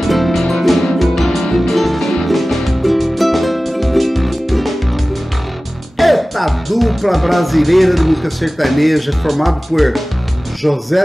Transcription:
<<
  \new Staff \with { instrumentName = "Overdriven electric guitar" } { \time 4/4 \key e \mixolydian \tempo 4 = 91 r8 <fis' gis' d''>16 r16 <fis' gis' d''>16 r8 <fis' gis' d''>16 <fis' gis' d''>16 r16 <fis' gis' d''>16 r16 <fis' gis' d''>16 r8 <fis' gis' d''>16 | r1 | r1 | r1 | }
  \new Staff \with { instrumentName = "Horn section" } { \time 4/4 \key e \mixolydian <gis fis' b'>16 r8 <gis fis' b'>16 r8 <gis fis' b'>8. r4. r16 | r1 | r1 | r1 | }
  \new Staff \with { instrumentName = "Alto saxophone" } { \time 4/4 \key e \mixolydian e'2. r4 | r1 | r1 | r1 | }
  \new Staff \with { instrumentName = "Reed electric piano" } { \time 4/4 \key e \mixolydian <fis gis b d'>8 r8 <fis gis b cis'>8 r8 <fis gis b d'>8 r8 <fis gis b d'>8 r8 | r1 | r1 | r1 | }
  \new Staff \with { instrumentName = "Picked electric bass" } { \clef bass \time 4/4 \key e \mixolydian e,,8 e,,16 r16 e,16 r8 e,16 r16 b,,16 r16 d,16 r16 e,16 r16 dis,,16 | e,,8 e,,16 r16 e,16 r8 e,16 r16 b,,16 r16 d,16 r16 b,,16 r16 dis,,16 | e,,8 e,,16 r16 e,16 r8 e,16 r16 b,,16 r16 d,16 r16 b,,16 e,,16 dis,,16 | e,,8 e,,16 r16 e,16 r8 e,16 r4 r16 b,,16 e,,16 dis,,16 | }
  \new DrumStaff \with { instrumentName = "Drums" } \drummode { \time 4/4 hh8 hh8 <hh sn>8 <hh bd>16 bd16 hh8 hh16 sn16 sn8 sn16 sn16 | <hh bd>16 hh16 hh16 hh16 sn8 hh16 <hh bd>16 hh16 <hh bd>16 hh16 <hh bd sn>16 sn16 bd16 <hh bd>16 <hh sn>16 | <hh bd>8 hh16 hh16 sn16 hh16 hh16 <hh bd>16 hh16 <hh bd>16 hh16 <hh bd sn>16 sn16 <hh sn>16 <hh sn>16 <hh sn>16 | <hh bd>8 hh16 hh16 sn16 hh16 hh16 <hh bd>16 hh16 <hh bd>16 hh16 <hh bd sn>16 sn16 bd16 <hh bd>16 <hh sn>16 | }
>>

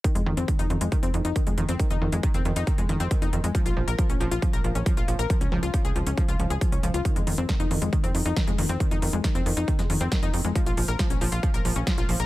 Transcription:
<<
  \new Staff \with { instrumentName = "Synth pluck" } { \clef bass \time 4/4 \key f \minor \tempo 4 = 137 ees16 aes16 ees16 c'16 ees16 ees'16 ees16 aes16 ees16 c'16 ees16 ees'16 ees16 aes16 ees16 c'16 | ees16 ees'16 ees16 aes16 ees16 c'16 ees16 ees'16 ees16 aes16 ees16 c'16 ees16 ees'16 ees16 aes16 | f16 f'16 f16 bes'16 f16 des'16 f16 f'16 f16 bes'16 f16 des'16 f16 f'16 f16 bes'16 | f16 des'16 f16 f'16 f16 aes'16 f16 des'16 f16 f'16 f16 aes'16 f16 des'16 f16 f'16 |
ees16 aes16 ees16 c'16 ees16 ees'16 ees16 aes16 ees16 c'16 ees16 ees'16 ees16 aes16 ees16 c'16 | ees16 ees'16 ees16 aes16 ees16 c'16 ees16 ees'16 ees16 aes16 ees16 c'16 ees16 ees'16 ees16 aes16 | f16 f'16 f16 bes'16 f16 des'16 f16 f'16 f16 bes'16 f16 des'16 f16 f'16 f16 bes'16 | }
  \new Staff \with { instrumentName = "Analog synth bass" } { \clef bass \time 4/4 \key f \minor r16 f,16 f,16 f,16 r16 f,16 f,16 f,16 r16 f,16 f,16 f,16 r16 f,16 f,16 f,16 | r16 f,16 f,16 f,16 r16 f,16 f,16 f,16 r16 f,16 f,16 f,16 r16 f,16 f,16 f,16 | r16 bes,,16 bes,,16 bes,,16 r16 bes,,16 bes,,16 bes,,16 r16 bes,,16 bes,,16 bes,,16 r16 bes,,16 bes,,16 bes,,16 | r16 des,16 des,16 des,16 r16 des,16 des,16 des,16 r16 des,16 des,16 des,16 r16 des,16 des,16 des,16 |
r16 f,16 f,16 f,16 r16 f,16 f,16 f,16 r16 f,16 f,16 f,16 r16 f,16 f,16 f,16 | r16 f,16 f,16 f,16 r16 f,16 f,16 f,16 r16 f,16 f,16 f,16 r16 f,16 f,16 f,16 | r16 bes,,16 bes,,16 bes,,16 r16 bes,,16 bes,,16 bes,,16 r16 bes,,16 bes,,16 bes,,16 r16 bes,,16 bes,,16 bes,,16 | }
  \new DrumStaff \with { instrumentName = "Drums" } \drummode { \time 4/4 <hh bd>16 hh8 hh16 <hh bd>16 hh16 hh16 hh16 <hh bd>16 hh16 hh16 hh16 <hh bd>16 hh16 hh16 hh16 | <hh bd>16 hh8 hh16 <hh bd>16 hh16 hh16 hh16 <hh bd>16 hh16 hh16 hh16 <hh bd>16 hh16 hh16 hh16 | <hh bd>16 hh8 hh16 <hh bd>16 hh16 hh16 hh16 <hh bd>16 hh16 hh16 hh16 <hh bd>16 hh16 hh16 hh16 | <hh bd>16 hh8 hh16 <hh bd>16 hh16 hh16 hh16 <hh bd>16 hh16 hh16 hh16 <hh bd>16 hh16 hh16 hh16 |
<hh bd>16 hh16 hho16 hh16 <hh bd sn>16 hh16 hho16 hh16 <hh bd>16 hh16 hho16 hh16 <hh bd sn>16 hh16 hho16 hh16 | <hh bd>16 hh16 hho16 hh16 <hh bd sn>16 hh16 hho16 hh16 <hh bd>16 <hh sn>16 hho16 hh16 <hh bd sn>16 hh16 hho16 hh16 | <hh bd>16 hh16 hho16 hh16 <hh bd sn>16 hh16 hho16 hh16 <hh bd>16 hh16 hho16 hh16 <hh bd sn>16 hh16 hho16 hh16 | }
>>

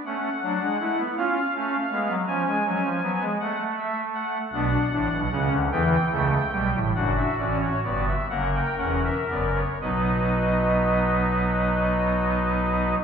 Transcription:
<<
  \new Staff \with { instrumentName = "Pipe organ" } { \time 6/8 \key fis \phrygian \tempo 4. = 50 << { fis''4. eis''4. | gis''4. fis''8 e''8 fis''8 | fis''4. g''4. | fis''16 e''16 d''16 cis''16 d''16 e''16 fis''16 g''16 fis''16 e''16 d''16 cis''16 |
<fis dis' dis''>2. | } \\ { cis'8 d'8 e'8 eis'8 cis'8 b8 | cis'8 cis'8 b8 a4. | d'2. | fis'4. ais'4. |
b'2. | } >> }
  \new Staff \with { instrumentName = "Pipe organ" } { \clef bass \time 6/8 \key fis \phrygian << { a8 fis16 gis16 a16 b16 cis'8 a8 gis16 fis16 | eis16 gis16 fis16 eis16 fis16 gis16 r4. | b8 d'8 cis'8 b8 a8 g8 | d'8 cis'8 b8 ais8 cis'8 b8 |
b2. | } \\ { r2. | r2. | <b,, b,>8 <a,, a,>16 <b,, b,>16 <cis, cis>16 <d, d>16 <e, e>8 <cis, cis>8 <b,, b,>16 <a,, a,>16 | <fis,, fis,>8 <a,, a,>8 <g,, g,>8 <fis,, fis,>8 <e,, e,>8 <fis,, fis,>8 |
<b,, b,>2. | } >> }
>>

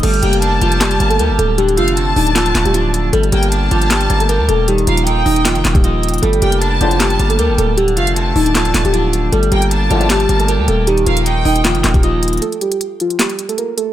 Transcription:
<<
  \new Staff \with { instrumentName = "Violin section" } { \time 4/4 \key g \minor \tempo 4 = 155 r8 g''8 a''2. | r8 f''8 a''2. | r8 g''8 a''2. | r8 f''8 g''2 r4 |
r8 g''8 a''2. | r8 f''8 a''2. | r8 g''8 a''2. | r8 f''8 g''2 r4 |
r1 | }
  \new Staff \with { instrumentName = "Synth keys" } { \time 4/4 \key g \minor a'8 g'8 r8 f'8 g'8. a'16 bes'8 a'8 | g'8 f'8 r8 ees'8 f'8. g'16 f'4 | a'8 g'8 r8 f'8 g'8. a'16 bes'8 a'8 | g'8 f'8 r8 ees'8 f'8. g'16 f'4 |
a'8 g'8 r8 f'8 g'8. a'16 bes'8 a'8 | g'8 f'8 r8 ees'8 f'8. g'16 f'4 | a'8 g'8 r8 f'8 g'8. a'16 bes'8 a'8 | g'8 f'8 r8 ees'8 f'8. g'16 f'4 |
a'8 g'8 r8 f'8 g'8. a'16 bes'8 a'8 | }
  \new Staff \with { instrumentName = "Clean electric guitar" } { \time 4/4 \key g \minor g8 bes8 d'8 g'8 g8 bes8 g'4 | d8 a8 c'8 d'8 d8 a8 d'4 | g8 bes8 d'8 g'8 g8 bes8 g'4 | ees8 bes8 ees'8 ees''8 ees8 bes8 ees''4 |
g8 bes8 d'8 g'8 g8 bes8 g'4 | d8 a8 c'8 d'8 d8 a8 d'4 | g8 bes8 d'8 g'8 g8 bes8 g'4 | ees8 bes8 ees'8 ees''8 ees8 bes8 ees''4 |
r1 | }
  \new Staff \with { instrumentName = "Brass ensemble" } { \clef bass \time 4/4 \key g \minor r1 | r1 | r1 | r1 |
r4. <bes,, a, d>8. r4. r16 | r1 | r4. <bes,, a, d>8. r4. r16 | r1 |
r1 | }
  \new Staff \with { instrumentName = "808-style bass" } { \clef bass \time 4/4 \key g \minor g,,8 f,,4 f,,4 g,,8 d,16 g,,16 d,,8~ | d,,8 f,,4 d,,4 d,,16 d,,4~ d,,16 | g,,8 g,,4 g,,4 g,,8. d,16 ees,,8~ | ees,,8 ees,,4 ees,,8. f,,16 ees,,4. |
g,,8 f,,4 f,,4 g,,8 d,16 g,,16 d,,8~ | d,,8 f,,4 d,,4 d,,16 d,,4~ d,,16 | g,,8 g,,4 g,,4 g,,8. d,16 ees,,8~ | ees,,8 ees,,4 ees,,8. f,,16 ees,,4. |
r1 | }
  \new DrumStaff \with { instrumentName = "Drums" } \drummode { \time 4/4 <cymc hh>16 hh16 hh16 hh16 hh8 hh16 hh16 <hc hh sn>16 hh16 hh16 hh16 hh8 hh8 | hh16 hh16 hh16 hh16 hh8 hho16 hh16 <hc hh sn>16 hh16 <hc hh sn>16 hh16 hh8 hh8 | hh16 hh16 hh16 hh16 hh8 hh16 hh16 <hc hh sn>16 hh16 hh16 hh16 hh8 hh8 | hh16 hh16 hh16 hh16 hh8 hho16 hh16 <hc hh sn>16 hh16 <hc hh sn>16 <hh bd>16 hh8 hh32 hh32 hh32 hh32 |
hh16 hh16 hh16 hh16 hh8 hh16 hh16 <hc hh sn>16 hh16 hh16 hh16 hh8 hh8 | hh16 hh16 hh16 hh16 hh8 hho16 hh16 <hc hh sn>16 hh16 <hc hh sn>16 hh16 hh8 hh8 | hh16 hh16 hh16 hh16 hh8 hh16 hh16 <hc hh sn>16 hh16 hh16 hh16 hh8 hh8 | hh16 hh16 hh16 hh16 hh8 hho16 hh16 <hc hh sn>16 hh16 <hc hh sn>16 <hh bd>16 hh8 hh32 hh32 hh32 hh32 |
hh16 hh16 hh16 hh16 hh8 hh16 hh16 <hc hh sn>16 hh16 hh16 hh16 hh8 hh8 | }
>>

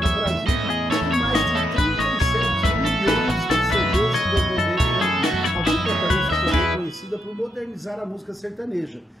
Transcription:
<<
  \new Staff \with { instrumentName = "Clean electric guitar" } { \time 5/4 \key e \major \tempo 4 = 139 cis''8 r4 gis'8 a'8 cis''8 dis''4 b'8 dis''8 | cis''4 e''4 b'4 a'8 e''4 cis''8~ | cis''8 a'4 gis'8 a'8 cis''8 dis''4 b'8 dis''8 | e'8 r1 r8 | }
  \new Staff \with { instrumentName = "Overdriven electric guitar" } { \time 5/4 \key e \major e''4 dis''4 cis''8 cis''4 a'8 b'8 cis''8 | cis''8 cis''8 b'8 a'8 a'8 fis'8 a'8 b'8 cis''8 dis''8~ | dis''4 cis''8 a'8 fis'8 e'8 e'8 cis''4 e''8 | b'8 r1 r8 | }
  \new Staff \with { instrumentName = "Clean electric guitar" } { \time 5/4 \key e \major << { gis'4 cis'8 e'8 gis'8 e'4 cis'8 gis'4 | e'4 a8 cis'8 e'8 cis'4 a8 e'4 | e'4 a8 b16 cis'16 e'8 cis'4 a4. | <e b dis' gis'>8 r1 r8 | } \\ { a,8 a2~ a8 a4 a,8 a8 | b,8 e2~ e8 e4 b,8 e8 | b,8 e2~ e8 e4 cis8 dis8 | e,8 r1 r8 | } >> }
  \new Staff \with { instrumentName = "Overdriven electric guitar" } { \time 5/4 \key e \major r4 <e a cis' e'>8 r8 <e a cis' e'>8 r4 <e a cis' e'>8 r4 | r4 <b, fis a dis'>8 r8 <b, fis a dis'>8 r4 <b, fis a dis'>8 r4 | r4 <b, fis a dis'>8 r8 <b, fis a dis'>8 r4 <b, fis a dis'>8 r4 | <e b e' gis'>8 r1 r8 | }
  \new Staff \with { instrumentName = "Fingered electric bass" } { \clef bass \time 5/4 \key e \major e,16 r16 e,16 r16 a,8 e,8 r16 e,8 gis,,8 e,8 r16 a,,8 a,,16 r16 | b,,8. fis,8 a,,8 r16 a,,16 r16 a,,16 r16 b,,8. fis,8 b,16 r16 fis,16~ | fis,16 r16 fis,16 r16 b,8 fis,8 r16 fis,8 a,,8 fis,8 r16 cis,8 dis,8 | e,8 r1 r8 | }
  \new DrumStaff \with { instrumentName = "Drums" } \drummode { \time 5/4 <hh bd>8 <hh sn>8 <hh bd>8 hh8 <hh sn>8 hh8 <hh sn>8 hh8 <hh bd>8 <hh sn>8 | <hh bd>8 hh8 <hh bd>8 <hh sn>8 <hh sn>8 hh8 <hh sn>8 <hh bd>8 <hh bd>8 <hh sn>8 | <hh bd>8 hh8 <hh bd>8 <hh sn>8 <hh sn>8 <hh sn>8 <hh sn>8 <hh sn>8 \tuplet 3/2 { <hh bd>16 r16 r16 sn16 r16 sn16 } | <cymc bd>4 r4 r4 r4 r4 | }
>>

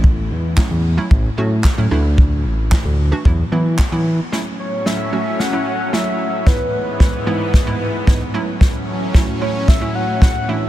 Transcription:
<<
  \new Staff \with { instrumentName = "Soft synth lead" } { \time 4/4 \key a \major \tempo 4 = 112 r1 | r1 | r8 cis''8 e''8 e''8 fis''8 fis''8 e''4 | b'2.~ b'8 r8 |
r4. cis''8 e''8 fis''8 fis''8 e''8 | }
  \new Staff \with { instrumentName = "Synth pluck" } { \time 4/4 \key a \major <fis a cis' e'>8. r16 <fis a cis' e'>8 r16 <fis a cis' e'>8 r16 <fis a cis' fis'>8 r16 <fis a cis' e'>16 <e a d' e'>8~ | <e a d' e'>8. r16 <e a d' e'>8 r16 <e a d' fis'>16 <e fis b e'>8 <e fis b e'>8 r16 <e fis b e'>8 r16 | <fis a cis' e'>8. r16 <fis a cis' e'>8 <fis a cis' fis'>8 r16 <fis a cis' e'>8 r16 <fis a cis' e'>8. r16 | <gis, e gis b e'>8. r16 <gis, e gis b e'>8 <gis, e gis b e'>8 r16 <gis, e gis b e'>8 r16 <gis, e gis b e'>8 <fis a cis' e'>8~ |
<fis a cis' e'>8. r16 <fis a cis' e'>8 <fis a cis' e'>8 r16 <fis a cis' e'>8 r16 <fis a cis' e'>8 <e a d' e'>8 | }
  \new Staff \with { instrumentName = "Supersaw synth" } { \clef bass \time 4/4 \key a \major r1 | r1 | <a, fis cis'>1 | <gis, e b>2.~ <gis, e b>8 <a, fis cis'>8~ |
<a, fis cis'>2.~ <a, fis cis'>8 <d, e>8 | }
  \new Staff \with { instrumentName = "Analog synth bass" } { \clef bass \time 4/4 \key a \major a,,8 e,8. e,8. a,,8 a,8. a,16 d,8~ | d,8 a,,8. d,8. e,8 e8. e8. | r1 | r1 |
r1 | }
  \new DrumStaff \with { instrumentName = "Drums" } \drummode { \time 4/4 bd4 <hc bd sn>4 bd4 <hc bd sn>4 | bd4 <hc bd sn>4 bd4 <hc bd sn>4 | sn4 sn4 sn4 sn4 | <bd sn>4 <bd sn>4 <bd sn>4 <bd sn>4 |
<bd sn>4 <bd sn>4 <bd sn>4 <bd sn>4 | }
>>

